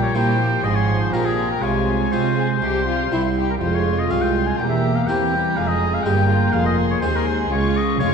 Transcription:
Already playing: A#1 A#2 G3 G4 A#5
0.03 C#5
0.14 A#2 G3 A#3 C4 E4 G4 C5 G5
0.40 F3
0.63 G#1 G#2 G#4 D#5 C6
0.75 C#5
1.00 C5
1.13 A#1 A#2 G#3 C4 F4 G4 A#4 A#5
1.25 G#4
1.50 A#4
1.61 C2 C3 G#3 F4 C#5 G#5
2.12 C3 G#3 C4 F4 C5
2.37 G#4
2.62 C2 C3 G3 G4 C6
2.87 F4
3.12 C2 C4 E4
3.37 G4
3.50 A#4
3.61 F1 F2 G#3 F4 C5 C6
3.74 C#5
3.99 D#5
4.10 C2 G#3 C4 F4 F5 C6
4.22 G5
4.46 G#5
4.57 E1 E2 A#3 G4 G5 A#5
4.69 E5
4.95 F5
5.07 E2 E3 A#3 C4 G4 G5 A#5
5.33 G3
5.56 F1 F2 G#3 G#4 F5
5.67 D#5
5.94 F5
6.03 G1 G2 G#3 A#3 C4 G4 G#4 G5
6.29 F4
6.52 F1 F2 G#4 F5 C6
6.66 D#5
6.90 C#5
7.01 D#2 G#3 C4 G#4 C5 C6
7.16 A#4
7.27 C5
7.50 C#2 F4 C#5 C#6
7.77 D#5
7.99 F1 F2 G#3 C#4 F4 C#5 C#6

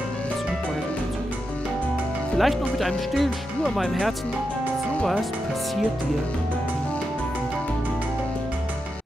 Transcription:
Already playing: A1 C3 G3 B3 C5
0.14 C#5, high conga
0.30 D5, high bongo, high conga, high timbale, short guiro, maracas
0.47 D2 E5, high bongo, high conga, low conga, high timbale, short guiro, maracas
0.63 E3 F#3 C4 F#5, high bongo, high conga, high timbale, long guiro, maracas
0.80 D5, high bongo, high conga, high timbale
0.97 G1, high bongo, low bongo, high conga, low timbale, short guiro, maracas
1.14 high bongo, high conga, low timbale, short guiro, maracas
1.31 B2 B3 B4, high bongo, high conga, high timbale, long guiro, maracas
1.48 D3 D4 F#4, high bongo, high conga, maracas
1.65 B3 G5, high bongo, high conga, high timbale, short guiro, maracas
1.81 D2 B2 B3 B4, high bongo, high conga, short guiro, maracas
1.97 B2 G3 B3 B4 E5, high bongo, high conga, high timbale, long guiro, maracas
2.15 D3 D4 F#4, high bongo, high conga, high timbale, maracas
2.30 A#1 F#3 D5, high bongo, low bongo, high conga, short guiro, maracas
2.47 F3 F4 G#4 C5, high conga, high timbale, short guiro, maracas
2.65 high bongo, high conga, high timbale, long guiro, maracas
2.82 C#3 C#4 C5, high bongo, high conga, high timbale, maracas
2.99 high bongo, high conga, short guiro, maracas
3.16 D#2 G3 G4 B4, high conga, high timbale, short guiro, maracas
3.32 C#3 C#4 C#5, high bongo, high conga, high timbale, long guiro, maracas
3.49 G3 G4 B4, high bongo, high conga, high timbale, maracas
3.65 G#1, high bongo, low bongo, high conga, high timbale, short guiro, maracas
3.83 C3 C4 C5, high bongo, high conga, short guiro, maracas
3.99 C3 C4 C5, high bongo, high conga, high timbale, long guiro, maracas
4.16 D#3 D#4 G4, high bongo, high conga, maracas
4.33 C4 G#5, high bongo, high conga, high timbale, short guiro, maracas
4.49 D#2 C3 C4 C5 G5, high bongo, high conga, short guiro, maracas
4.66 C3 C4 C5, high bongo, high conga, high timbale, long guiro, maracas
4.83 D#3 D#4 G4, high bongo, high conga, high timbale, maracas
4.99 F#2 G#3, high bongo, low bongo, high conga, short guiro, maracas
5.04 F5
5.17 E3 A3 E4 F#4, high timbale, short guiro, maracas
5.21 E5
5.33 high bongo, high conga, high timbale, long guiro, maracas
5.50 C3 C4 C5, high bongo, high conga, high timbale, maracas
5.67 high bongo, high conga, short guiro, maracas
5.83 B1 D#3 D#4 F#4, high conga, high timbale, short guiro, maracas
6.00 B2 B3 B4, high bongo, high conga, high timbale, long guiro, maracas
6.17 D#3 D#4 F#4, high bongo, high conga, low timbale, maracas
6.34 E2 A3 F#5, high bongo, low bongo, high conga, low timbale, short guiro, maracas
6.51 B2 B3 B4 G5, high bongo, low timbale, short guiro, maracas
6.68 B2 B3 B4, high bongo, high conga, high timbale, long guiro, maracas
6.84 D3 D4 E4 A5, high bongo, high conga, maracas
7.01 high bongo, high conga, high timbale, short guiro, maracas
7.18 B1 B2 B3 D4 B4 B5, high bongo, high conga, short guiro, maracas
7.35 B2 B3 B4 G5, high bongo, high conga, high timbale, long guiro, maracas
7.51 D3 D4 E4 B5, high bongo, high conga, high timbale, maracas
7.68 A1 D4 A5, high bongo, low bongo, high conga, low timbale, short guiro, maracas
7.85 E3 E4 G4, high conga, high timbale, short guiro, maracas
8.02 C4 G5, high bongo, high conga, high timbale, long guiro, maracas
8.18 C3 G3 C4 C5 E5, high bongo, high conga, high timbale, maracas
8.35 high bongo, high conga, short guiro, maracas
8.51 D2 F#3 F#4 A4, high conga, high timbale, short guiro, maracas
8.69 D3 D4 D5, high bongo, high conga, high timbale, long guiro, maracas
8.85 F#3 F#4 A4, high bongo, high conga, high timbale, maracas

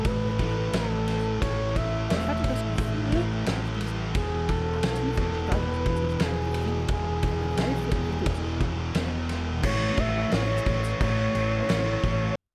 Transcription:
Already playing: A2 E3 A3
0.05 A1 B4, kick, ride
0.39 E3 A3, kick, ride
0.73 A1 A2 E3 A3 A4, snare, ride
1.08 snare, ride
1.41 A1 A2 E3 A3 C#5, kick, ride
1.76 E5, kick, ride
2.10 E1 A2 E3 A3 E5, snare, ride
2.43 A1 E3 A3, kick, ride
2.78 A1, kick, ride
3.12 E3 A3, kick, ride
3.45 A1 A2 E3 A3, snare, ride
3.81 ride
4.13 E1 E2 B2 E3 G#4, kick, ride
4.49 A4, kick, ride
4.82 B1 E2 B2 E3, snare, ride
5.17 E1 B2 E3, kick, ride
5.52 E1 B4, kick, ride
5.86 B2 E3, kick, ride
6.20 E1 E2 B2 E3 G#4, snare, ride
6.54 ride
6.88 E1 E2 B2 E3 G#4, kick, ride
7.23 kick, ride
7.57 B1 E2 B2 E3, snare, ride
7.91 E1 B2 E3, kick, ride
8.26 E1, kick, ride
8.60 B2 E3, kick, ride
8.95 E1 E2 B2 E3, snare, ride
9.29 snare, ride
9.63 A1 A2 E3 A3 C#5, kick, crash
9.97 A1 E3 A3 E5, kick, crash
10.32 A1 A2 E3 A3 C#5, snare, crash
10.66 A1 E3 A3, kick, crash
11.00 A1 A2 E3 A3 C#5, kick, crash
11.35 A1 E3 A3, crash
11.69 A1 A2 E3 A3, snare, crash
12.03 A1 E3 A3, kick, crash

